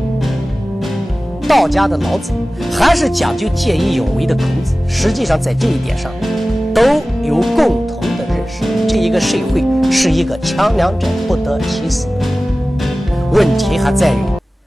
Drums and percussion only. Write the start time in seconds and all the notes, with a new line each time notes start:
0.22 snare
0.49 kick
0.82 snare
1.10 kick
1.42 snare
1.70 kick
2.02 snare
2.30 kick
2.61 snare
2.89 kick
3.20 snare
3.47 kick
3.79 snare
4.06 kick, snare
4.39 snare
4.67 kick
5.00 snare
5.28 kick
5.61 snare
5.89 kick, crash
6.22 snare
6.36 snare
6.49 kick, snare
6.82 snare
7.09 kick
7.41 snare
7.70 kick
8.02 snare
8.30 kick
8.61 snare
8.76 snare
8.89 kick
9.22 snare
9.49 kick
9.83 snare
10.10 kick, snare
10.43 snare
10.56 snare
10.70 kick
11.03 snare
11.16 snare
11.30 kick
11.62 snare
11.90 kick
12.22 snare
12.49 kick
12.81 snare
13.08 kick
13.40 snare
13.54 snare
13.67 kick, snare
13.99 snare
14.28 kick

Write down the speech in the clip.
道家的老子，还是讲究见义勇为的孔子，实际上在这一点上都有共同的认识：这一个社会是一个强梁者不得其死的社会。问题还在于